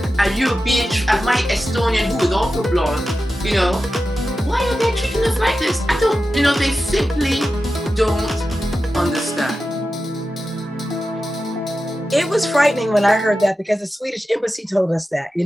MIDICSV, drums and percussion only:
0, 0, Header, 1, 2, 480
1, 0, Start_track
1, 0, Key_signature, 0, "minor"
1, 0, Tempo, 434783
1, 998, Time_signature, 4, 2, 24, 8
1, 14881, End_track
2, 0, Start_track
2, 0, Title_t, "Drums"
2, 37, Note_on_c, 9, 42, 49
2, 38, Note_on_c, 9, 36, 127
2, 45, Note_on_c, 9, 54, 69
2, 147, Note_off_c, 9, 42, 0
2, 148, Note_off_c, 9, 36, 0
2, 156, Note_off_c, 9, 54, 0
2, 158, Note_on_c, 9, 42, 26
2, 161, Note_on_c, 9, 54, 43
2, 268, Note_off_c, 9, 42, 0
2, 271, Note_off_c, 9, 54, 0
2, 278, Note_on_c, 9, 46, 119
2, 388, Note_off_c, 9, 46, 0
2, 397, Note_on_c, 9, 42, 51
2, 398, Note_on_c, 9, 54, 86
2, 508, Note_off_c, 9, 42, 0
2, 509, Note_off_c, 9, 54, 0
2, 518, Note_on_c, 9, 36, 119
2, 518, Note_on_c, 9, 39, 118
2, 518, Note_on_c, 9, 42, 47
2, 521, Note_on_c, 9, 54, 69
2, 628, Note_off_c, 9, 36, 0
2, 628, Note_off_c, 9, 39, 0
2, 628, Note_off_c, 9, 42, 0
2, 631, Note_off_c, 9, 54, 0
2, 638, Note_on_c, 9, 42, 25
2, 640, Note_on_c, 9, 54, 41
2, 749, Note_off_c, 9, 42, 0
2, 750, Note_off_c, 9, 54, 0
2, 757, Note_on_c, 9, 46, 99
2, 868, Note_off_c, 9, 46, 0
2, 878, Note_on_c, 9, 42, 50
2, 884, Note_on_c, 9, 54, 82
2, 988, Note_off_c, 9, 42, 0
2, 994, Note_off_c, 9, 54, 0
2, 998, Note_on_c, 9, 36, 127
2, 998, Note_on_c, 9, 42, 48
2, 1004, Note_on_c, 9, 54, 69
2, 1108, Note_off_c, 9, 36, 0
2, 1108, Note_off_c, 9, 42, 0
2, 1114, Note_off_c, 9, 54, 0
2, 1117, Note_on_c, 9, 42, 26
2, 1127, Note_on_c, 9, 54, 37
2, 1228, Note_off_c, 9, 42, 0
2, 1237, Note_off_c, 9, 54, 0
2, 1238, Note_on_c, 9, 46, 100
2, 1348, Note_off_c, 9, 46, 0
2, 1357, Note_on_c, 9, 42, 52
2, 1359, Note_on_c, 9, 54, 71
2, 1468, Note_off_c, 9, 42, 0
2, 1470, Note_off_c, 9, 54, 0
2, 1474, Note_on_c, 9, 54, 61
2, 1478, Note_on_c, 9, 36, 117
2, 1478, Note_on_c, 9, 39, 108
2, 1478, Note_on_c, 9, 42, 44
2, 1584, Note_off_c, 9, 54, 0
2, 1588, Note_off_c, 9, 36, 0
2, 1588, Note_off_c, 9, 39, 0
2, 1588, Note_off_c, 9, 42, 0
2, 1598, Note_on_c, 9, 42, 24
2, 1601, Note_on_c, 9, 54, 41
2, 1708, Note_off_c, 9, 42, 0
2, 1712, Note_off_c, 9, 54, 0
2, 1717, Note_on_c, 9, 39, 33
2, 1717, Note_on_c, 9, 46, 88
2, 1828, Note_off_c, 9, 39, 0
2, 1828, Note_off_c, 9, 46, 0
2, 1833, Note_on_c, 9, 54, 80
2, 1837, Note_on_c, 9, 42, 53
2, 1943, Note_off_c, 9, 54, 0
2, 1948, Note_off_c, 9, 42, 0
2, 1957, Note_on_c, 9, 42, 50
2, 1958, Note_on_c, 9, 36, 127
2, 1962, Note_on_c, 9, 54, 68
2, 2067, Note_off_c, 9, 42, 0
2, 2068, Note_off_c, 9, 36, 0
2, 2073, Note_off_c, 9, 54, 0
2, 2077, Note_on_c, 9, 42, 24
2, 2079, Note_on_c, 9, 54, 39
2, 2188, Note_off_c, 9, 42, 0
2, 2189, Note_off_c, 9, 54, 0
2, 2197, Note_on_c, 9, 46, 110
2, 2307, Note_off_c, 9, 46, 0
2, 2317, Note_on_c, 9, 42, 52
2, 2322, Note_on_c, 9, 54, 78
2, 2428, Note_off_c, 9, 42, 0
2, 2433, Note_off_c, 9, 54, 0
2, 2437, Note_on_c, 9, 39, 112
2, 2437, Note_on_c, 9, 42, 46
2, 2438, Note_on_c, 9, 36, 119
2, 2439, Note_on_c, 9, 54, 74
2, 2547, Note_off_c, 9, 39, 0
2, 2547, Note_off_c, 9, 42, 0
2, 2548, Note_off_c, 9, 36, 0
2, 2549, Note_off_c, 9, 54, 0
2, 2557, Note_on_c, 9, 42, 23
2, 2562, Note_on_c, 9, 54, 37
2, 2668, Note_off_c, 9, 42, 0
2, 2672, Note_off_c, 9, 54, 0
2, 2677, Note_on_c, 9, 46, 97
2, 2788, Note_off_c, 9, 46, 0
2, 2794, Note_on_c, 9, 54, 80
2, 2797, Note_on_c, 9, 42, 48
2, 2904, Note_off_c, 9, 54, 0
2, 2908, Note_off_c, 9, 42, 0
2, 2914, Note_on_c, 9, 54, 64
2, 2917, Note_on_c, 9, 42, 48
2, 2918, Note_on_c, 9, 36, 121
2, 3025, Note_off_c, 9, 54, 0
2, 3027, Note_off_c, 9, 42, 0
2, 3028, Note_off_c, 9, 36, 0
2, 3037, Note_on_c, 9, 42, 26
2, 3037, Note_on_c, 9, 54, 39
2, 3148, Note_off_c, 9, 42, 0
2, 3148, Note_off_c, 9, 54, 0
2, 3157, Note_on_c, 9, 46, 94
2, 3268, Note_off_c, 9, 46, 0
2, 3277, Note_on_c, 9, 42, 53
2, 3280, Note_on_c, 9, 54, 73
2, 3388, Note_off_c, 9, 42, 0
2, 3391, Note_off_c, 9, 54, 0
2, 3397, Note_on_c, 9, 39, 107
2, 3397, Note_on_c, 9, 42, 45
2, 3398, Note_on_c, 9, 36, 115
2, 3398, Note_on_c, 9, 54, 69
2, 3508, Note_off_c, 9, 39, 0
2, 3508, Note_off_c, 9, 42, 0
2, 3509, Note_off_c, 9, 36, 0
2, 3509, Note_off_c, 9, 54, 0
2, 3518, Note_on_c, 9, 39, 33
2, 3518, Note_on_c, 9, 42, 25
2, 3522, Note_on_c, 9, 54, 40
2, 3628, Note_off_c, 9, 39, 0
2, 3628, Note_off_c, 9, 42, 0
2, 3632, Note_off_c, 9, 54, 0
2, 3637, Note_on_c, 9, 46, 90
2, 3748, Note_off_c, 9, 46, 0
2, 3755, Note_on_c, 9, 54, 82
2, 3757, Note_on_c, 9, 42, 51
2, 3866, Note_off_c, 9, 54, 0
2, 3868, Note_off_c, 9, 42, 0
2, 3871, Note_on_c, 9, 54, 67
2, 3877, Note_on_c, 9, 42, 51
2, 3878, Note_on_c, 9, 36, 124
2, 3981, Note_off_c, 9, 54, 0
2, 3988, Note_off_c, 9, 42, 0
2, 3989, Note_off_c, 9, 36, 0
2, 3998, Note_on_c, 9, 37, 81
2, 3998, Note_on_c, 9, 42, 24
2, 4001, Note_on_c, 9, 54, 35
2, 4108, Note_off_c, 9, 37, 0
2, 4108, Note_off_c, 9, 42, 0
2, 4112, Note_off_c, 9, 54, 0
2, 4117, Note_on_c, 9, 46, 103
2, 4228, Note_off_c, 9, 46, 0
2, 4233, Note_on_c, 9, 54, 71
2, 4237, Note_on_c, 9, 37, 83
2, 4237, Note_on_c, 9, 42, 50
2, 4344, Note_off_c, 9, 54, 0
2, 4348, Note_off_c, 9, 37, 0
2, 4348, Note_off_c, 9, 42, 0
2, 4357, Note_on_c, 9, 39, 107
2, 4357, Note_on_c, 9, 42, 51
2, 4358, Note_on_c, 9, 36, 113
2, 4359, Note_on_c, 9, 54, 75
2, 4467, Note_off_c, 9, 39, 0
2, 4467, Note_off_c, 9, 42, 0
2, 4468, Note_off_c, 9, 36, 0
2, 4470, Note_off_c, 9, 54, 0
2, 4477, Note_on_c, 9, 42, 23
2, 4477, Note_on_c, 9, 54, 37
2, 4587, Note_off_c, 9, 54, 0
2, 4588, Note_off_c, 9, 42, 0
2, 4597, Note_on_c, 9, 46, 93
2, 4707, Note_off_c, 9, 46, 0
2, 4717, Note_on_c, 9, 42, 48
2, 4721, Note_on_c, 9, 54, 69
2, 4828, Note_off_c, 9, 42, 0
2, 4831, Note_off_c, 9, 54, 0
2, 4833, Note_on_c, 9, 54, 66
2, 4838, Note_on_c, 9, 36, 121
2, 4838, Note_on_c, 9, 42, 50
2, 4943, Note_off_c, 9, 54, 0
2, 4948, Note_off_c, 9, 36, 0
2, 4948, Note_off_c, 9, 42, 0
2, 4958, Note_on_c, 9, 42, 27
2, 4961, Note_on_c, 9, 54, 36
2, 5068, Note_off_c, 9, 42, 0
2, 5071, Note_off_c, 9, 54, 0
2, 5078, Note_on_c, 9, 46, 94
2, 5188, Note_off_c, 9, 46, 0
2, 5198, Note_on_c, 9, 42, 52
2, 5202, Note_on_c, 9, 54, 71
2, 5309, Note_off_c, 9, 42, 0
2, 5313, Note_off_c, 9, 54, 0
2, 5318, Note_on_c, 9, 36, 109
2, 5318, Note_on_c, 9, 39, 107
2, 5318, Note_on_c, 9, 42, 49
2, 5319, Note_on_c, 9, 54, 61
2, 5428, Note_off_c, 9, 36, 0
2, 5429, Note_off_c, 9, 39, 0
2, 5429, Note_off_c, 9, 42, 0
2, 5429, Note_off_c, 9, 54, 0
2, 5438, Note_on_c, 9, 42, 26
2, 5439, Note_on_c, 9, 54, 36
2, 5549, Note_off_c, 9, 42, 0
2, 5549, Note_off_c, 9, 54, 0
2, 5558, Note_on_c, 9, 39, 33
2, 5558, Note_on_c, 9, 46, 85
2, 5669, Note_off_c, 9, 39, 0
2, 5669, Note_off_c, 9, 46, 0
2, 5678, Note_on_c, 9, 42, 57
2, 5680, Note_on_c, 9, 54, 73
2, 5789, Note_off_c, 9, 42, 0
2, 5790, Note_off_c, 9, 54, 0
2, 5797, Note_on_c, 9, 54, 66
2, 5798, Note_on_c, 9, 36, 120
2, 5798, Note_on_c, 9, 42, 52
2, 5908, Note_off_c, 9, 36, 0
2, 5908, Note_off_c, 9, 54, 0
2, 5909, Note_off_c, 9, 42, 0
2, 5917, Note_on_c, 9, 54, 38
2, 5918, Note_on_c, 9, 37, 81
2, 5918, Note_on_c, 9, 42, 26
2, 6027, Note_off_c, 9, 54, 0
2, 6029, Note_off_c, 9, 37, 0
2, 6029, Note_off_c, 9, 42, 0
2, 6038, Note_on_c, 9, 46, 100
2, 6148, Note_off_c, 9, 46, 0
2, 6158, Note_on_c, 9, 42, 53
2, 6158, Note_on_c, 9, 54, 77
2, 6268, Note_off_c, 9, 42, 0
2, 6268, Note_off_c, 9, 54, 0
2, 6275, Note_on_c, 9, 54, 63
2, 6277, Note_on_c, 9, 37, 76
2, 6277, Note_on_c, 9, 39, 111
2, 6277, Note_on_c, 9, 42, 50
2, 6278, Note_on_c, 9, 36, 111
2, 6385, Note_off_c, 9, 54, 0
2, 6388, Note_off_c, 9, 36, 0
2, 6388, Note_off_c, 9, 37, 0
2, 6388, Note_off_c, 9, 39, 0
2, 6388, Note_off_c, 9, 42, 0
2, 6398, Note_on_c, 9, 42, 25
2, 6399, Note_on_c, 9, 54, 35
2, 6508, Note_off_c, 9, 42, 0
2, 6509, Note_off_c, 9, 54, 0
2, 6518, Note_on_c, 9, 46, 91
2, 6628, Note_off_c, 9, 46, 0
2, 6638, Note_on_c, 9, 42, 49
2, 6642, Note_on_c, 9, 54, 72
2, 6748, Note_off_c, 9, 42, 0
2, 6753, Note_off_c, 9, 54, 0
2, 6758, Note_on_c, 9, 36, 118
2, 6758, Note_on_c, 9, 42, 54
2, 6764, Note_on_c, 9, 54, 59
2, 6868, Note_off_c, 9, 36, 0
2, 6868, Note_off_c, 9, 42, 0
2, 6875, Note_off_c, 9, 54, 0
2, 6878, Note_on_c, 9, 42, 27
2, 6879, Note_on_c, 9, 54, 35
2, 6988, Note_off_c, 9, 42, 0
2, 6990, Note_off_c, 9, 54, 0
2, 6997, Note_on_c, 9, 46, 94
2, 7108, Note_off_c, 9, 46, 0
2, 7117, Note_on_c, 9, 42, 55
2, 7117, Note_on_c, 9, 54, 75
2, 7228, Note_off_c, 9, 42, 0
2, 7228, Note_off_c, 9, 54, 0
2, 7237, Note_on_c, 9, 39, 110
2, 7237, Note_on_c, 9, 42, 52
2, 7238, Note_on_c, 9, 36, 108
2, 7246, Note_on_c, 9, 54, 60
2, 7348, Note_off_c, 9, 36, 0
2, 7348, Note_off_c, 9, 39, 0
2, 7348, Note_off_c, 9, 42, 0
2, 7349, Note_off_c, 9, 54, 0
2, 7349, Note_on_c, 9, 54, 36
2, 7357, Note_on_c, 9, 39, 36
2, 7357, Note_on_c, 9, 42, 27
2, 7460, Note_off_c, 9, 54, 0
2, 7468, Note_off_c, 9, 39, 0
2, 7468, Note_off_c, 9, 42, 0
2, 7477, Note_on_c, 9, 46, 83
2, 7587, Note_off_c, 9, 46, 0
2, 7597, Note_on_c, 9, 42, 54
2, 7598, Note_on_c, 9, 54, 78
2, 7707, Note_off_c, 9, 42, 0
2, 7709, Note_off_c, 9, 54, 0
2, 7717, Note_on_c, 9, 42, 54
2, 7718, Note_on_c, 9, 36, 117
2, 7718, Note_on_c, 9, 54, 60
2, 7827, Note_off_c, 9, 42, 0
2, 7828, Note_off_c, 9, 36, 0
2, 7828, Note_off_c, 9, 54, 0
2, 7837, Note_on_c, 9, 37, 77
2, 7837, Note_on_c, 9, 42, 26
2, 7837, Note_on_c, 9, 54, 35
2, 7947, Note_off_c, 9, 37, 0
2, 7947, Note_off_c, 9, 42, 0
2, 7948, Note_off_c, 9, 54, 0
2, 7957, Note_on_c, 9, 46, 103
2, 8067, Note_off_c, 9, 46, 0
2, 8077, Note_on_c, 9, 37, 82
2, 8077, Note_on_c, 9, 42, 55
2, 8077, Note_on_c, 9, 54, 81
2, 8187, Note_off_c, 9, 37, 0
2, 8187, Note_off_c, 9, 42, 0
2, 8188, Note_off_c, 9, 54, 0
2, 8195, Note_on_c, 9, 54, 60
2, 8197, Note_on_c, 9, 39, 108
2, 8197, Note_on_c, 9, 42, 56
2, 8198, Note_on_c, 9, 36, 110
2, 8306, Note_off_c, 9, 54, 0
2, 8307, Note_off_c, 9, 39, 0
2, 8307, Note_off_c, 9, 42, 0
2, 8308, Note_off_c, 9, 36, 0
2, 8317, Note_on_c, 9, 42, 28
2, 8317, Note_on_c, 9, 54, 35
2, 8427, Note_off_c, 9, 42, 0
2, 8428, Note_off_c, 9, 54, 0
2, 8437, Note_on_c, 9, 46, 92
2, 8547, Note_off_c, 9, 46, 0
2, 8555, Note_on_c, 9, 54, 79
2, 8557, Note_on_c, 9, 42, 51
2, 8666, Note_off_c, 9, 54, 0
2, 8667, Note_off_c, 9, 42, 0
2, 8677, Note_on_c, 9, 36, 116
2, 8677, Note_on_c, 9, 42, 50
2, 8682, Note_on_c, 9, 54, 62
2, 8787, Note_off_c, 9, 42, 0
2, 8788, Note_off_c, 9, 36, 0
2, 8792, Note_off_c, 9, 54, 0
2, 8797, Note_on_c, 9, 42, 29
2, 8799, Note_on_c, 9, 54, 40
2, 8907, Note_off_c, 9, 42, 0
2, 8909, Note_off_c, 9, 54, 0
2, 8916, Note_on_c, 9, 46, 102
2, 8917, Note_on_c, 9, 36, 62
2, 9027, Note_off_c, 9, 46, 0
2, 9028, Note_off_c, 9, 36, 0
2, 9037, Note_on_c, 9, 42, 54
2, 9040, Note_on_c, 9, 54, 73
2, 9147, Note_off_c, 9, 42, 0
2, 9150, Note_off_c, 9, 54, 0
2, 9157, Note_on_c, 9, 36, 109
2, 9157, Note_on_c, 9, 39, 108
2, 9157, Note_on_c, 9, 42, 54
2, 9160, Note_on_c, 9, 54, 57
2, 9267, Note_off_c, 9, 39, 0
2, 9267, Note_off_c, 9, 42, 0
2, 9268, Note_off_c, 9, 36, 0
2, 9269, Note_off_c, 9, 54, 0
2, 9269, Note_on_c, 9, 54, 34
2, 9277, Note_on_c, 9, 42, 25
2, 9380, Note_off_c, 9, 54, 0
2, 9387, Note_off_c, 9, 42, 0
2, 9397, Note_on_c, 9, 39, 35
2, 9397, Note_on_c, 9, 46, 83
2, 9507, Note_off_c, 9, 39, 0
2, 9507, Note_off_c, 9, 46, 0
2, 9513, Note_on_c, 9, 54, 83
2, 9517, Note_on_c, 9, 42, 60
2, 9623, Note_off_c, 9, 54, 0
2, 9627, Note_off_c, 9, 42, 0
2, 9632, Note_on_c, 9, 54, 62
2, 9637, Note_on_c, 9, 36, 119
2, 9637, Note_on_c, 9, 42, 56
2, 9742, Note_off_c, 9, 54, 0
2, 9747, Note_off_c, 9, 42, 0
2, 9748, Note_off_c, 9, 36, 0
2, 9757, Note_on_c, 9, 37, 76
2, 9757, Note_on_c, 9, 42, 28
2, 9762, Note_on_c, 9, 54, 38
2, 9868, Note_off_c, 9, 37, 0
2, 9868, Note_off_c, 9, 42, 0
2, 9872, Note_off_c, 9, 54, 0
2, 9877, Note_on_c, 9, 46, 104
2, 9987, Note_off_c, 9, 46, 0
2, 9997, Note_on_c, 9, 42, 58
2, 10000, Note_on_c, 9, 54, 75
2, 10107, Note_off_c, 9, 42, 0
2, 10110, Note_off_c, 9, 54, 0
2, 10117, Note_on_c, 9, 37, 74
2, 10117, Note_on_c, 9, 39, 115
2, 10117, Note_on_c, 9, 42, 55
2, 10118, Note_on_c, 9, 54, 67
2, 10227, Note_off_c, 9, 37, 0
2, 10227, Note_off_c, 9, 39, 0
2, 10227, Note_off_c, 9, 42, 0
2, 10228, Note_off_c, 9, 54, 0
2, 10232, Note_on_c, 9, 54, 34
2, 10237, Note_on_c, 9, 42, 28
2, 10342, Note_off_c, 9, 54, 0
2, 10347, Note_off_c, 9, 42, 0
2, 10357, Note_on_c, 9, 38, 64
2, 10357, Note_on_c, 9, 46, 90
2, 10468, Note_off_c, 9, 38, 0
2, 10468, Note_off_c, 9, 46, 0
2, 10477, Note_on_c, 9, 38, 70
2, 10477, Note_on_c, 9, 42, 50
2, 10477, Note_on_c, 9, 54, 73
2, 10587, Note_off_c, 9, 54, 0
2, 10588, Note_off_c, 9, 38, 0
2, 10588, Note_off_c, 9, 42, 0
2, 10600, Note_on_c, 9, 54, 65
2, 10710, Note_off_c, 9, 54, 0
2, 10716, Note_on_c, 9, 54, 39
2, 10827, Note_off_c, 9, 54, 0
2, 10962, Note_on_c, 9, 54, 73
2, 11072, Note_off_c, 9, 54, 0
2, 11086, Note_on_c, 9, 54, 57
2, 11197, Note_off_c, 9, 54, 0
2, 11199, Note_on_c, 9, 54, 39
2, 11309, Note_off_c, 9, 54, 0
2, 11440, Note_on_c, 9, 54, 83
2, 11550, Note_off_c, 9, 54, 0
2, 11558, Note_on_c, 9, 54, 64
2, 11668, Note_off_c, 9, 54, 0
2, 11682, Note_on_c, 9, 54, 38
2, 11792, Note_off_c, 9, 54, 0
2, 11915, Note_on_c, 9, 54, 78
2, 12026, Note_off_c, 9, 54, 0
2, 12036, Note_on_c, 9, 54, 58
2, 12146, Note_off_c, 9, 54, 0
2, 12156, Note_on_c, 9, 54, 35
2, 12266, Note_off_c, 9, 54, 0
2, 12399, Note_on_c, 9, 54, 72
2, 12509, Note_off_c, 9, 54, 0
2, 12516, Note_on_c, 9, 54, 59
2, 12627, Note_off_c, 9, 54, 0
2, 12637, Note_on_c, 9, 54, 37
2, 12748, Note_off_c, 9, 54, 0
2, 12879, Note_on_c, 9, 54, 78
2, 12989, Note_off_c, 9, 54, 0
2, 12998, Note_on_c, 9, 54, 55
2, 13108, Note_off_c, 9, 54, 0
2, 13108, Note_on_c, 9, 54, 39
2, 13219, Note_off_c, 9, 54, 0
2, 13360, Note_on_c, 9, 54, 81
2, 13471, Note_off_c, 9, 54, 0
2, 13475, Note_on_c, 9, 54, 66
2, 13585, Note_off_c, 9, 54, 0
2, 13598, Note_on_c, 9, 54, 39
2, 13708, Note_off_c, 9, 54, 0
2, 13843, Note_on_c, 9, 54, 79
2, 13954, Note_off_c, 9, 54, 0
2, 13962, Note_on_c, 9, 54, 72
2, 14072, Note_off_c, 9, 54, 0
2, 14081, Note_on_c, 9, 54, 36
2, 14191, Note_off_c, 9, 54, 0
2, 14314, Note_on_c, 9, 54, 79
2, 14424, Note_off_c, 9, 54, 0
2, 14443, Note_on_c, 9, 54, 65
2, 14553, Note_off_c, 9, 54, 0
2, 14564, Note_on_c, 9, 54, 40
2, 14674, Note_off_c, 9, 54, 0
2, 14791, Note_on_c, 9, 54, 73
2, 14881, Note_off_c, 9, 54, 0
2, 14881, End_track
0, 0, End_of_file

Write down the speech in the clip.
and you're being as my Estonian who is also blonde, you know, why are they treating us like this? I don't, you know, they simply don't understand it was frightening when I heard that because the Swedish embassy told us that, you